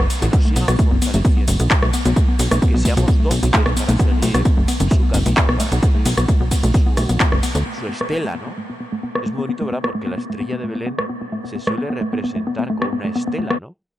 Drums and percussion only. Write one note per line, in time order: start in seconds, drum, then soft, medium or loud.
0.10 open hi-hat loud
0.10 ride medium
0.10 shaker medium
0.22 closed hi-hat medium
0.22 shaker soft
0.33 kick loud
0.33 closed hi-hat medium
0.33 shaker soft
0.56 open hi-hat loud
0.56 ride medium
0.56 shaker medium
0.68 cross-stick loud
0.68 closed hi-hat medium
0.68 shaker soft
0.79 kick loud
0.79 closed hi-hat medium
0.79 shaker soft
1.02 open hi-hat medium
1.02 ride medium
1.02 shaker medium
1.14 closed hi-hat medium
1.14 shaker soft
1.25 kick loud
1.25 closed hi-hat medium
1.25 shaker soft
1.48 open hi-hat loud
1.48 ride medium
1.48 shaker medium
1.60 closed hi-hat medium
1.60 shaker soft
1.71 kick loud
1.71 clap loud
1.71 closed hi-hat medium
1.71 shaker soft
1.83 cross-stick medium
1.93 open hi-hat loud
1.93 ride medium
1.93 shaker medium
2.05 closed hi-hat medium
2.05 shaker soft
2.16 kick loud
2.16 closed hi-hat medium
2.16 shaker soft
2.39 open hi-hat loud
2.39 ride medium
2.39 shaker medium
2.51 cross-stick loud
2.51 closed hi-hat medium
2.51 shaker soft
2.62 kick loud
2.62 closed hi-hat medium
2.62 shaker soft
2.85 kick medium
2.85 open hi-hat medium
2.85 ride medium
2.85 shaker medium
2.97 closed hi-hat medium
2.97 shaker soft
3.08 kick loud
3.08 closed hi-hat medium
3.08 shaker soft
3.31 open hi-hat loud
3.31 ride medium
3.31 shaker medium
3.43 closed hi-hat medium
3.43 shaker soft
3.54 kick loud
3.54 clap loud
3.54 closed hi-hat medium
3.54 shaker soft
3.66 cross-stick medium
3.77 open hi-hat medium
3.77 ride medium
3.77 shaker medium
3.89 closed hi-hat medium
3.89 shaker soft
3.99 kick loud
3.99 closed hi-hat medium
3.99 shaker soft
4.22 open hi-hat loud
4.22 ride medium
4.22 shaker medium
4.34 cross-stick medium
4.34 closed hi-hat medium
4.34 shaker soft
4.45 kick loud
4.45 closed hi-hat medium
4.45 shaker soft
4.68 open hi-hat medium
4.68 ride medium
4.68 shaker medium
4.80 closed hi-hat medium
4.80 shaker soft
4.91 kick loud
4.91 closed hi-hat medium
4.91 shaker soft
5.14 open hi-hat loud
5.14 ride medium
5.14 shaker medium
5.26 closed hi-hat medium
5.26 shaker soft
5.37 kick loud
5.37 clap loud
5.37 closed hi-hat medium
5.37 shaker soft
5.49 cross-stick medium
5.60 open hi-hat medium
5.60 ride medium
5.60 shaker medium
5.72 closed hi-hat medium
5.72 shaker soft
5.83 kick loud
5.83 closed hi-hat medium
5.83 shaker soft
6.06 open hi-hat loud
6.06 ride medium
6.06 shaker medium
6.18 cross-stick medium
6.18 closed hi-hat medium
6.18 shaker soft
6.28 kick loud
6.28 closed hi-hat medium
6.28 shaker soft
6.51 kick medium
6.51 open hi-hat medium
6.51 ride medium
6.51 shaker medium
6.63 closed hi-hat medium
6.63 shaker soft
6.74 kick loud
6.74 closed hi-hat medium
6.74 shaker soft
6.97 cross-stick medium
6.97 open hi-hat loud
6.97 ride medium
6.97 shaker medium
7.09 closed hi-hat medium
7.09 shaker soft
7.20 kick loud
7.20 clap loud
7.20 closed hi-hat medium
7.20 shaker soft
7.32 cross-stick medium
7.43 open hi-hat medium
7.43 ride medium
7.43 shaker medium
7.55 closed hi-hat medium
7.55 shaker soft
7.66 crash medium
8.01 cross-stick medium
9.15 cross-stick medium
9.84 cross-stick medium
10.99 cross-stick medium
11.67 cross-stick medium
12.82 cross-stick medium
13.50 cross-stick medium